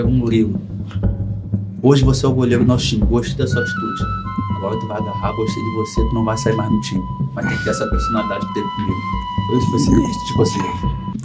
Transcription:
0.04 taiko, taiko low-mid, taiko high
0.21 taiko high
0.30 taiko low-mid, taiko high
0.45 taiko low-mid, taiko high
0.55 taiko low-mid, taiko high
0.70 taiko low-mid, taiko high
0.79 taiko low-mid, taiko high
0.95 taiko low-mid, taiko high
1.04 taiko, taiko low-mid, taiko high
1.19 taiko low-mid, taiko high
1.29 taiko low-mid
1.43 taiko low-mid, taiko high
1.54 taiko low-mid, taiko high
1.78 taiko high
1.94 taiko high
2.03 taiko, taiko low-mid, taiko mid, taiko high
2.20 taiko high
2.27 taiko low-mid, taiko mid, taiko high
2.45 taiko high
2.52 taiko low-mid, taiko mid, taiko high
2.67 taiko low-mid, taiko mid, taiko high
2.77 taiko low-mid, taiko mid, taiko high
2.93 taiko high
3.02 taiko, taiko low-mid, taiko mid, taiko high
3.18 taiko high
3.26 taiko low-mid, taiko mid, taiko high
3.41 taiko low-mid, taiko mid, taiko high
3.51 F#6, taiko low-mid, taiko mid, taiko high
3.68 taiko high
3.77 E6, taiko high
3.92 taiko high
4.00 E6, taiko, taiko low-mid, taiko high
4.17 taiko high
4.25 C6, taiko low-mid, taiko high
4.40 taiko low-mid, taiko high
4.49 B5, taiko low-mid, taiko high
4.65 taiko high
4.74 taiko low-mid, taiko high
4.90 taiko high
4.98 B5, taiko low-mid, taiko high
5.15 taiko low-mid, taiko high
5.22 C6, taiko, taiko low-mid, taiko high
5.39 taiko high
5.48 taiko low-mid, taiko high
5.63 taiko high
5.72 taiko high
5.88 taiko high
5.96 B5, taiko, taiko mid, taiko high
6.11 taiko high
6.21 taiko mid, taiko high
6.36 taiko mid, taiko high
6.46 taiko mid, taiko high
6.61 taiko high
6.70 taiko mid, taiko high
6.86 taiko high
6.94 taiko, taiko mid, taiko high
7.10 taiko mid, taiko high
7.20 taiko mid, taiko high
7.35 taiko high
7.43 F#6, taiko mid, taiko high
7.60 taiko high
7.68 E6, taiko high
7.92 E6, taiko, taiko low-mid, taiko high
8.08 taiko high
8.17 C6, taiko high
8.31 taiko low-mid, taiko high
8.40 B5, taiko high
8.57 taiko high
8.66 taiko high
8.80 taiko high
8.89 C6, taiko low-mid, taiko high
9.04 taiko high
9.13 B5, taiko, taiko high
9.29 taiko high
9.38 taiko low-mid, taiko high
9.53 taiko high
9.62 taiko low-mid, taiko high
9.77 taiko high
9.87 B5, taiko, taiko low-mid, taiko mid, taiko high
10.02 taiko high
10.11 taiko high
10.26 taiko high
10.35 taiko low-mid, taiko mid, taiko high
10.60 taiko rim, taiko high
10.75 taiko high
10.83 taiko, taiko low-mid, taiko mid, taiko high
10.98 taiko high
11.08 taiko high

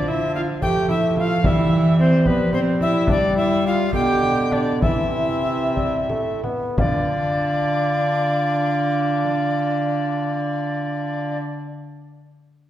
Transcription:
Already playing: D3 F3
0.08 E4 E5
0.35 F4 F5
0.62 F3 A3 G4 G5, frame drum
0.89 E4 E5, frame drum
1.17 F4 F5, frame drum
1.44 E3 G3 E4 E5, frame drum
1.99 C4 C5
2.25 F3 G3 B3 B4, frame drum
2.53 C4 C5, frame drum
2.81 E4 E5, frame drum
3.07 G3 D4 D5, frame drum
3.35 E4 E5
3.65 F4 F5
3.93 B2 D3 G4 G5, frame drum
4.22 frame drum
4.51 D4 D5, frame drum
4.82 C3 E3 E4 E5, frame drum
5.76 G3, frame drum
6.10 A3, frame drum
6.44 B3, frame drum
6.78 D3 D4 F4 D5, frame drum

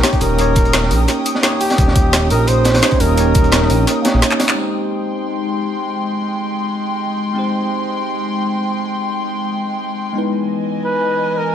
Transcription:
Already playing: A#3 C#4 D#4 G4 C#5 G5 D#6
0.02 A#3 C#4 D#4 G4 C#5, snare, closed hi-hat
0.13 kick, closed hi-hat
0.21 D#1 A#4, closed hi-hat, open hi-hat
0.36 A#3 C#4 D#4, closed hi-hat
0.40 G4 C#5
0.56 kick, closed hi-hat
0.65 closed hi-hat
0.73 snare, closed hi-hat
0.83 snare
0.91 A#1, closed hi-hat, open hi-hat
1.08 snare, closed hi-hat
1.26 closed hi-hat
1.35 snare
1.42 A#3 C#4 D#4 G4 C#5, snare, closed hi-hat
1.60 G4, closed hi-hat, open hi-hat
1.70 snare, closed hi-hat
1.75 D#1 A#3 C#4 D#4, kick, closed hi-hat
1.79 G4 D#5
1.88 snare
1.96 kick, closed hi-hat
2.13 snare, closed hi-hat
2.30 A#1 A#4, closed hi-hat, open hi-hat
2.47 A#1 C5, closed hi-hat
2.65 snare, closed hi-hat
2.74 snare, closed hi-hat
2.81 A#3 C#4 D#4 G4 C#5, snare, closed hi-hat
2.91 kick, closed hi-hat
3.00 D#1 A#4, closed hi-hat, open hi-hat
3.15 A#3 C#4 D#4, closed hi-hat
3.19 G4 C#5
3.35 kick, closed hi-hat
3.44 closed hi-hat
3.52 snare, closed hi-hat
3.62 snare
3.70 A#1, closed hi-hat, open hi-hat
3.87 snare, closed hi-hat
4.02 A#3 C#4 D#4, snare, closed hi-hat
4.06 G4 C#5
4.14 A#1
4.22 snare, closed hi-hat
4.31 clap
4.40 snare, closed hi-hat, open hi-hat
4.49 clap
4.54 G#3 C4 D#4 G4 G5 C6
4.60 C5
7.33 G#3 C4 D#4
7.38 G4 C5
10.13 E3 G#3 B3 D#4 D#5 G#5
10.17 E4 B4
10.85 B4
11.37 A#4

